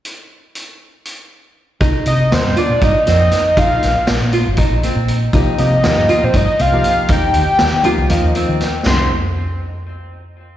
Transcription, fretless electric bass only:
\new Staff \with { instrumentName = "Fretless electric bass" } { \clef bass \time 7/8 \key c \minor \tempo 4 = 119 r2. r8 | c,16 r16 c8 ees,16 g,16 r16 bes,16 g,16 r16 f,8 r8 | bes,,8 bes,,16 r16 bes,,16 bes,8 g,,16 bes,,16 bes,,16 r16 bes,8. | c,16 r16 c8 ees,16 g,16 r16 bes,16 g,16 r16 c,8 r8 |
ees,8 ees,16 r16 ees,16 ees8 c,16 ees,16 ees,16 r16 ees8. | c,8 r2. | }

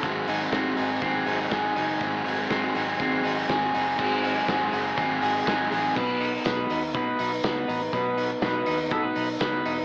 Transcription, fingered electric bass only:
\new Staff \with { instrumentName = "Fingered electric bass" } { \clef bass \time 4/4 \key gis \phrygian \tempo 4 = 122 gis,,8 gis,,8 gis,,8 gis,,8 gis,,8 gis,,8 gis,,8 fis,,8 | gis,,8 gis,,8 gis,,8 gis,,8 gis,,8 gis,,8 gis,,8 fis,,8 | gis,,4 gis,,8 fis,,8 gis,,8 gis,,8 gis,,8 a,,8 | b,,4 b,,8 dis,8 b,,8 b,,8 cis,8 a,,8 |
b,,4 b,,8 dis,8 b,,8 b,,8 cis,8 e,,8 | }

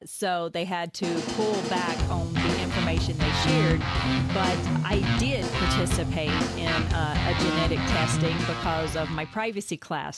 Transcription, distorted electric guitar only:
\new Staff \with { instrumentName = "Distorted electric guitar" } { \clef bass \time 4/4 \key c \mixolydian \tempo 4 = 122 r1 | f,8 r16 f,16 f,8 bes,16 f,8 r16 f,8 ees8 f,16 f,16~ | f,16 c16 f,16 f,8 f,16 r8 f,16 bes,16 f,8 r16 c8 f,16 | f,8 r16 f,16 f,8 bes,16 f,8 r16 f,8 ees8 f,16 f,16 |
bes,8 ees16 f,16 bes,8 f,8 d16 f,8. bes,8 f,16 g,16 | }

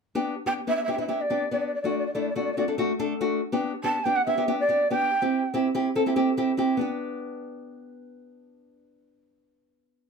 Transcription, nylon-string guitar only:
\new Staff \with { instrumentName = "Nylon-string guitar" } { \time 4/4 \key g \major \tempo 4 = 142 r16 <b d' g'>8 r16 <b d' g'>16 r16 <b d' g'>16 r16 <b d' g'>16 <b d' e'>16 <b d' g'>16 r16 <b d' g'>16 r16 <b d' g'>8 | r16 <a d' fis'>8 r16 <a d' e'>16 r16 <a d' fis'>16 r16 <a d' fis'>16 <a d' a'>16 <a d' fis'>16 r16 <a d' a'>16 r16 <a d' fis'>8 | r16 <b d' g'>8 r16 <b d' g'>16 r16 <b d' g'>16 r16 <b d' g'>16 <b d' g'>16 <b d' g'>16 r16 <b d' g'>16 r16 <b d' g'>8 | r16 <c' e' g'>8 r16 <c' e' g'>16 r16 <c' e' g'>16 r16 <c' e' a'>16 <c' e' g'>16 <c' e' g'>16 r16 <c' e' g'>16 r16 <c' e' g'>8 |
<b d' g'>1~ | <b d' g'>1 | }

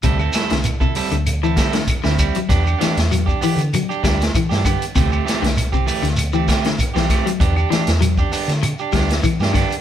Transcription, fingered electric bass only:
\new Staff \with { instrumentName = "Fingered electric bass" } { \clef bass \time 4/4 \key d \mixolydian \tempo 4 = 98 d,8 r16 c,4 d,8. d8 r16 d,8 r16 | e,8 r16 e,8. r16 d8 r16 d,8 r16 g,8 r16 | d,8 r16 c,4 d,8. d8 r16 b,,8 r16 | e,8 r16 e,8. r16 d8 r16 d,8 r16 g,8 r16 | }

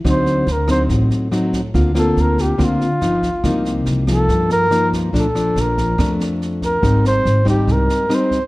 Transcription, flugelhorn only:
\new Staff \with { instrumentName = "Flugelhorn" } { \time 4/4 \key bes \major \tempo 4 = 142 c''4 bes'8 c''8 r2 | r8 a'8 bes'8 g'8 f'2~ | f'4 r8 a'4 bes'4 f'8 | a'4 bes'4. r4 bes'8~ |
bes'8 c''4 g'8 bes'4 c''4 | }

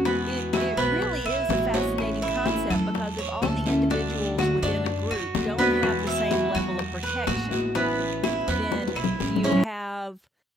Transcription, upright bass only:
\new Staff \with { instrumentName = "Upright bass" } { \clef bass \time 4/4 \key a \major \tempo 4 = 125 e,4. b,,4 b,,8 a,,4~ | a,,4. e,4. d,4~ | d,4. fis,4 fis,8 e,4~ | e,4. e,4. a,,4~ |
a,,4. e,4 b,,8 a,,4 | }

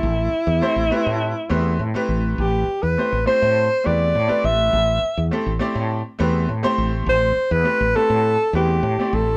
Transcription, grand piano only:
\new Staff \with { instrumentName = "Grand piano" } { \time 4/4 \key a \minor \tempo 4 = 102 <a c' e' g' a'>8 r8 <a c' e' g' c''>16 r16 <a c' e' g' b'>8. r16 <a c' e' g' b'>8 r16 <a c' e' g' b'>8.~ | <a c' e' g' b'>8 r8 <a c' e' g' c''>16 r16 <a c' e' g' c''>8. r16 <a c' e' g' b'>8 r16 <a c' e' g' b'>8.~ | <a c' e' g' b'>8 r8 <a c' e' g' a'>16 r16 <a c' e' g' d''>8. r16 <a c' e' g' b'>8 r16 <a c' e' g' c''>8.~ | <a c' e' g' c''>8 r8 <a c' e' g' b'>16 r16 <a c' e' g' b'>8. r16 <a c' e' g' b'>8 r16 <a c' e' g' d''>8. | }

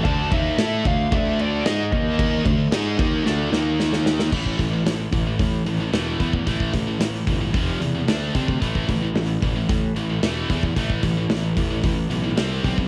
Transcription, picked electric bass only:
\new Staff \with { instrumentName = "Picked electric bass" } { \clef bass \time 4/4 \key d \dorian \tempo 4 = 112 d,8 dis,8 a,8 d,8 d,4 gis,8 dis,8~ | dis,8 d,8 gis,8 dis,8 d,8 dis,4. | a,,8 a,,8 a,,8 a,,8 a,8 a,,8 e,,8 e,8 | a,,8 a,,8 a,,8 g,,8 f,,8 e,8 d,8 c8 |
a,,8 a,,8 a,,8 a,,8 a,8 a,,8 e,,8 e,8 | a,,8 a,,8 a,,8 a,,8 a,,8 b,,8 c,8 b,,8 | }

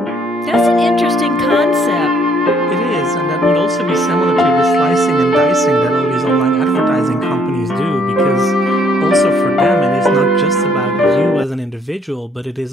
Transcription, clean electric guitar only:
\new Staff \with { instrumentName = "Clean electric guitar" } { \clef bass \time 4/4 \key bes \mixolydian \tempo 4 = 63 << { r4 d'8 f'8 d'4 f'4 | <c' a'>4. a'2~ a'8 | r4 c'8 f'8 r2 | } \\ { bes,8 f2 f4. | f8 c'2 c'8 ees8 f8 | g,8 g4. g,8 g8 aes,8 b,8 | } >> }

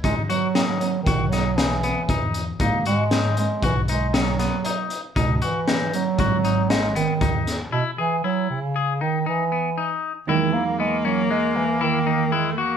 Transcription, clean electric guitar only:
\new Staff \with { instrumentName = "Clean electric guitar" } { \time 5/4 \key e \lydian \tempo 4 = 117 dis'8 fis'8 dis'4 fis'8 dis'8 dis'8 b8 dis'4 | dis'8 fis'8 dis'4 fis'8 dis'8 dis'8 b8 dis'4 | dis'8 fis'8 dis'4 fis'8 dis'8 dis'8 b8 dis'4 | e'8 gis'8 e'4 gis'8 dis'8 dis'8 b8 dis'4 |
e'4 b8 cis'8 gis4 e'8 dis'8 e'8 fis'8 | }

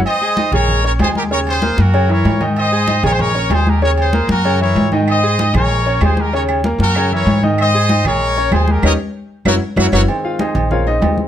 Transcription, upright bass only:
\new Staff \with { instrumentName = "Upright bass" } { \clef bass \time 4/4 \key aes \major \tempo 4 = 192 r4. bes,,4. ees,4~ | ees,4. ges,4. aes,4~ | aes,4. bes,,4. ees,4~ | ees,4. ges,4. aes,4~ |
aes,4. bes,,4. ees,4~ | ees,4. ges,4. aes,4~ | aes,4. bes,,4. ees,4 | ees,8 r4. ges,,8 r8 ges,,8 ges,,8 |
r4. bes,,4. ees,4 | }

